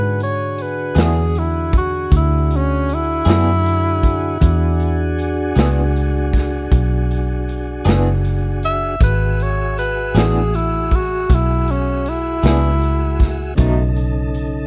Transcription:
0.00 0.93 G#2 medium
0.00 4.38 D3 medium
0.00 4.38 F#4 medium
0.00 4.38 G#4 medium
0.00 0.20 B4 medium
0.20 0.63 C#5 medium
0.20 closed hi-hat soft
0.58 1.02 B4 medium
0.58 closed hi-hat medium
0.95 2.08 E2 medium
0.95 1.20 E3 soft
0.95 1.19 B3 medium
0.95 1.19 D4 medium
0.95 1.19 G#4 medium
0.95 snare medium
0.95 closed hi-hat medium
1.01 1.40 G#4 medium
1.35 1.74 E4 medium
1.35 closed hi-hat medium
1.73 kick medium
1.73 closed hi-hat medium
1.77 2.12 F#4 medium
2.12 3.23 D2 medium
2.12 kick loud
2.12 closed hi-hat medium
2.16 2.58 E4 medium
2.50 closed hi-hat medium
2.56 2.96 C#4 medium
2.89 closed hi-hat medium
2.94 5.17 E4 medium
3.25 4.38 F#2 medium
3.25 3.50 E3 medium
3.25 3.50 B3 medium
3.25 3.49 D4 medium
3.25 3.49 G#4 medium
3.25 closed hi-hat medium
3.30 snare medium
3.66 closed hi-hat medium
4.03 kick medium
4.03 closed hi-hat medium
4.40 5.53 E2 medium
4.40 8.96 D4 medium
4.40 8.95 F#4 medium
4.40 8.96 G#4 medium
4.40 kick loud
4.40 closed hi-hat medium
4.80 closed hi-hat medium
5.18 closed hi-hat medium
5.55 6.67 C#2 medium
5.55 5.80 E3 medium
5.55 5.79 B3 medium
5.55 5.79 D4 medium
5.55 5.79 G#4 medium
5.55 snare medium
5.55 closed hi-hat medium
5.96 closed hi-hat medium
6.33 kick medium
6.33 snare soft
6.33 closed hi-hat medium
6.71 7.82 B1 medium
6.71 kick loud
6.71 closed hi-hat medium
7.11 closed hi-hat medium
7.49 closed hi-hat medium
7.85 8.97 F#1 medium
7.85 8.09 E3 medium
7.85 8.09 B3 medium
7.85 8.08 D4 medium
7.85 8.08 G#4 medium
7.85 snare loud
7.85 closed hi-hat medium
8.25 closed hi-hat soft
8.63 9.00 E5 medium
8.63 closed hi-hat medium
9.00 10.11 G#1 medium
9.00 13.54 F#4 medium
9.00 13.54 G#4 medium
9.00 9.44 B4 medium
9.00 13.54 E5 medium
9.00 kick loud
9.00 closed hi-hat medium
9.40 9.77 C#5 medium
9.40 closed hi-hat soft
9.78 10.19 B4 medium
9.78 closed hi-hat medium
10.15 11.26 A1 medium
10.15 10.39 E3 medium
10.15 10.39 B3 medium
10.15 10.38 D4 medium
10.15 10.37 G#4 medium
10.15 10.57 G#4 medium
10.15 snare loud
10.15 closed hi-hat medium
10.54 10.97 E4 medium
10.54 closed hi-hat medium
10.91 11.35 F#4 medium
10.91 kick medium
10.91 closed hi-hat medium
11.30 12.40 B1 medium
11.30 kick medium
11.30 closed hi-hat medium
11.34 11.73 E4 medium
11.68 12.11 C#4 medium
11.68 closed hi-hat medium
12.06 13.56 E4 medium
12.06 closed hi-hat medium
12.43 13.55 C#2 medium
12.43 12.67 E3 soft
12.43 12.67 B3 medium
12.43 12.67 D4 medium
12.43 12.66 G#4 medium
12.43 snare medium
12.43 closed hi-hat medium
12.81 closed hi-hat medium
13.20 kick medium
13.20 snare soft
13.20 closed hi-hat medium
13.55 14.67 B1 medium
13.55 13.81 B2 medium
13.55 14.67 C#3 medium
13.55 13.81 F#3 medium
13.55 13.81 A3 medium
13.55 14.67 D#4 medium
13.55 14.67 A4 medium
13.55 kick loud
13.55 closed hi-hat medium
13.59 13.82 D#4 medium
13.96 closed hi-hat soft
14.34 closed hi-hat soft

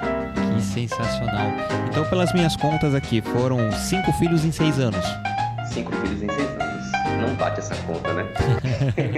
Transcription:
0.02 0.34 C2 medium
0.02 0.21 G3 medium
0.02 0.21 A#3 medium
0.02 0.21 C4 medium
0.02 0.21 E4 medium
0.02 brush sweep soft
0.02 snare soft
0.06 0.67 E5 medium
0.35 0.67 G2 medium
0.35 0.55 G3 medium
0.35 0.55 A#3 medium
0.35 0.55 C4 medium
0.35 0.55 E4 medium
0.35 snare medium
0.35 hi-hat pedal medium
0.57 snare soft
0.68 1.01 E2 medium
0.68 brush sweep soft
0.68 snare soft
0.92 1.03 C5 medium
1.02 1.35 C2 medium
1.02 1.23 E5 medium
1.02 snare medium
1.02 hi-hat pedal medium
1.28 1.38 F5 loud
1.36 1.68 F1 medium
1.36 1.55 G#3 medium
1.36 1.55 C4 medium
1.36 1.56 D#4 medium
1.36 1.56 G4 medium
1.36 1.58 G5 medium
1.36 brush sweep soft
1.36 snare soft
1.58 1.63 D#5 medium
1.69 2.02 G#1 loud
1.69 1.89 G#3 medium
1.69 1.89 C4 medium
1.69 1.89 D#4 medium
1.69 1.89 G4 medium
1.69 snare medium
1.69 hi-hat pedal medium
1.73 1.91 C5 medium
1.91 2.21 D#5 loud
1.91 snare medium
2.02 2.35 A#1 medium
2.02 brush sweep soft
2.02 snare soft
2.21 2.25 E5 medium
2.21 kick medium
2.27 2.38 F5 loud
2.36 2.56 C2 medium
2.36 2.44 G5 medium
2.36 snare medium
2.36 hi-hat pedal medium
2.57 2.72 G#5 loud
2.57 muted upright bass stroke soft
2.57 snare soft
2.69 3.02 D#2 medium
2.69 3.33 F#5 medium
2.69 brush sweep soft
2.69 snare soft
3.03 3.36 C#2 medium
3.03 snare medium
3.03 hi-hat pedal medium
3.24 3.36 A#3 medium
3.24 3.36 C4 medium
3.24 3.36 D#4 medium
3.24 3.37 F#4 medium
3.24 snare soft
3.36 3.69 G#1 medium
3.36 brush sweep soft
3.36 snare soft
3.58 3.71 D#5 medium
3.69 4.02 C2 medium
3.69 3.93 F5 medium
3.69 snare medium
3.69 hi-hat pedal soft
3.92 4.05 F#5 medium
3.92 snare soft
4.03 4.36 C#2 medium
4.03 4.26 G#5 medium
4.03 brush sweep soft
4.03 snare soft
4.26 4.37 F5 medium
4.36 4.69 D#2 medium
4.36 snare medium
4.36 hi-hat pedal medium
4.58 4.70 G#3 medium
4.58 4.70 C4 medium
4.58 4.70 D#4 medium
4.58 4.70 F4 medium
4.58 snare soft
4.70 5.03 F2 medium
4.70 brush sweep soft
4.70 snare soft
4.91 5.05 D#5 medium
4.91 snare medium
5.03 5.36 G#2 medium
5.03 5.24 F5 medium
5.03 snare medium
5.03 hi-hat pedal medium
5.25 5.38 G5 loud
5.25 snare soft
5.37 5.70 A#2 medium
5.37 5.43 G#5 loud
5.37 brush sweep soft
5.37 snare soft
5.58 5.63 F5 medium
5.70 6.03 F2 medium
5.70 snare medium
5.70 hi-hat pedal medium
5.91 6.03 G3 medium
5.91 6.03 A#3 medium
5.91 6.03 C#4 medium
5.91 6.03 F4 medium
5.91 snare soft
6.04 6.37 D#2 medium
6.04 brush sweep soft
6.04 snare soft
6.28 6.39 C#5 medium
6.38 6.70 C#2 medium
6.38 6.60 D#5 medium
6.38 snare medium
6.38 hi-hat pedal medium
6.60 6.94 F5 loud
6.60 kick medium
6.60 crash medium
6.71 7.04 C2 medium
6.71 brush sweep soft
6.94 7.36 G5 loud
7.04 7.37 G1 loud
7.04 7.24 A#3 medium
7.04 7.24 C4 medium
7.04 7.24 D#4 medium
7.04 7.25 G4 medium
7.04 snare medium
7.04 hi-hat pedal medium
7.26 snare soft
7.38 7.71 G#1 medium
7.38 8.08 D#5 medium
7.38 brush sweep soft
7.38 snare soft
7.72 8.04 F1 loud
7.72 snare medium
7.72 hi-hat pedal medium
7.93 snare soft
8.05 8.25 G1 medium
8.05 8.40 C#5 medium
8.05 brush sweep soft
8.05 snare soft
8.29 muted upright bass stroke soft
8.36 8.58 A#3 medium
8.36 8.58 C#4 medium
8.36 8.41 F5 medium
8.36 snare medium
8.36 hi-hat pedal medium
8.40 8.59 A#1 medium
8.40 8.59 F4 medium
8.40 8.59 G4 medium

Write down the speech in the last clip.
Que sensacional. Então, pelas minhas contas aqui, foram cinco filhos em seis anos. Cinco filhos em seis anos. Não bate essa conta, né?